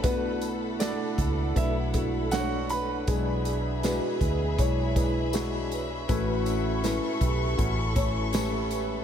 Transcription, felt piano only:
X:1
M:4/4
L:1/8
Q:1/4=80
K:Bm
V:1 name="Felt piano"
[A,DFB]2 [A,DFA]2 [A,DFB] [A,DFA] [A,DF=c^c]2 | [^G,DEB]2 [G,DEB]2 [G,DEc] [G,DEB] [G,DEF]2 | [A,CEB]2 [A,CEB]2 [A,CEF] [A,CEc] [A,CEB]2 |]
V:2 name="Felt piano" clef=bass
B,,3 z4 z | B,,3 z4 z | A,,3 z4 z |]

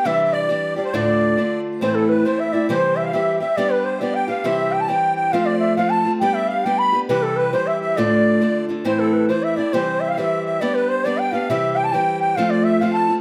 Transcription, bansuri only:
X:1
M:2/4
L:1/16
Q:"Swing" 1/4=136
K:C
V:1 name="Bansuri"
e2 d4 d c | d6 z2 | c A B2 c e d2 | c2 e f e2 e2 |
d B c2 d g f2 | e2 g a g2 g2 | f d e2 f a2 z | g e f2 g b2 z |
B A B2 c e e2 | d6 z2 | c A B2 c e d2 | c2 e f e2 e2 |
d B c2 d g f2 | e2 g a g2 g2 | f d e2 f a2 z |]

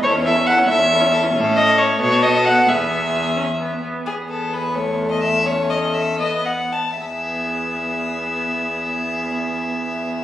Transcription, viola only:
X:1
M:6/8
L:1/16
Q:3/8=86
K:E
V:1 name="Viola"
E C E C E C E C E C E C | C6 B,6 | B,6 C2 B,2 B,2 | B,6 A,6 |
C6 B,4 z2 | B,12- | B,12 |]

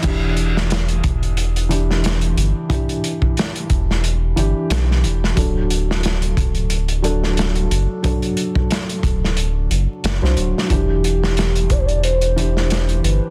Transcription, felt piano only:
X:1
M:4/4
L:1/16
Q:"Swing 16ths" 1/4=90
K:Em
V:1 name="Felt piano"
[E,DG]8- [E,DG]2 [E,DG]6 | [E,DG]8- [E,DG]2 [E,DG]6 | [F,DA]8- [F,DA]2 [F,DA]6 | [F,DA]8- [F,DA]2 z3 [F,Dc]3 |
[E,DG]8- [E,DG]2 [E,DG]6 |]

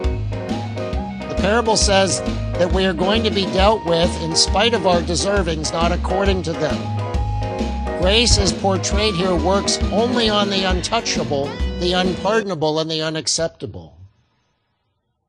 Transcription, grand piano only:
X:1
M:4/4
L:1/16
Q:"Swing" 1/4=135
K:Abmix
V:1 name="Grand piano"
z2 [Bc] [GBc] z2 [GBc] z3 [Be] [GBe] z2 [Bc] [GBc] | z2 [Bc] [GBc] z2 [GBc] z3 [Be] [GBc] z2 [Bc] [GBe] | z2 [=Gd] [FGd] z2 [FGB] z3 [Gd] [FGd] z2 [Gd] [FGd] | z2 [_ce] [Fcd] z2 [Fce] z3 [ce] [Fce] z2 [ce] [Fcd] |
z2 [Bc] [GBc] z2 [GBe] z3 [_ce] [Fcd] z2 [cf] [Fce] | z2 [=Gd] [FGd] z2 [FGe] z3 [Gd] [FGd] z2 [Gd] [FGd] | z2 [GB] [CGB] z2 [CGA] z3 [GB] [CGB] z2 [GB] z |]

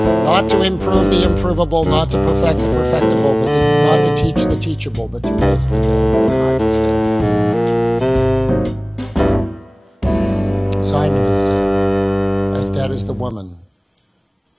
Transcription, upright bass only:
X:1
M:4/4
L:1/8
Q:"Swing" 1/4=133
K:G
V:1 name="Upright bass" clef=bass
D,,3 F,,, G,,,4 | C,,4 D,,4 | _B,,,3 A,,, _A,,,2 B,,,2 | C,,3 A,, D,,3 z |
_B,,,4 _A,,,2 A,,,2 | G,,, z2 G,,,4- G,,,- | G,,,8 |]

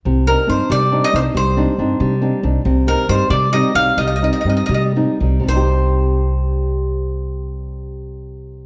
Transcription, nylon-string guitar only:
X:1
M:6/8
L:1/8
Q:3/8=87
K:Cm
V:1 name="Nylon-string guitar"
C, [CDE] [CDE] G, [CDE] [CDE] | G, [CDE] [CDE] G, [CDE] [CDE] | C, [G,CE] [G,CE] G, [G,CE] [G,CE] | G, [G,CE] [G,CE] G, [G,CE] [G,CE] |
[C,G,CEG]6- | [C,G,CEG]6 |]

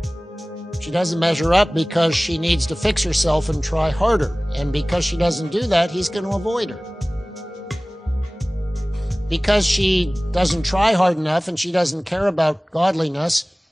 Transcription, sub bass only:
X:1
M:4/4
L:1/8
Q:"Swing 16ths" 1/4=86
K:Abmix
V:1 name="Sub bass" clef=bass
z4 A,,, z2 C,, | A,,,3 A,,,4 z | z4 A,,, z2 C,, | A,,,3 A,,,4 z |]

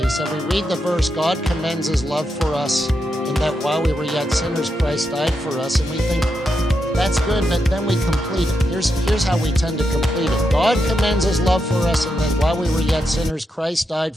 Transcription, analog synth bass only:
X:1
M:4/4
L:1/16
Q:1/4=126
K:Bbdor
V:1 name="Analog synth bass" clef=bass
z16 | z16 | z16 | z2 B,,, B,,, z2 B,,, B,,, z2 B,,, B,,, z A,,, B,,, B,,, |
z2 B,, B,,, z2 B,,, B,,, z2 B,,, B,,, z B,,, B,, B,,, | z2 B,,, B,,, z2 B,,, B,,, z2 B,,, B,,, z B,,, B,,, B,,, | z2 B,, B,,, z2 B,,, B,,, z2 B,,, B,,, z F,,, F,,, F,,, |]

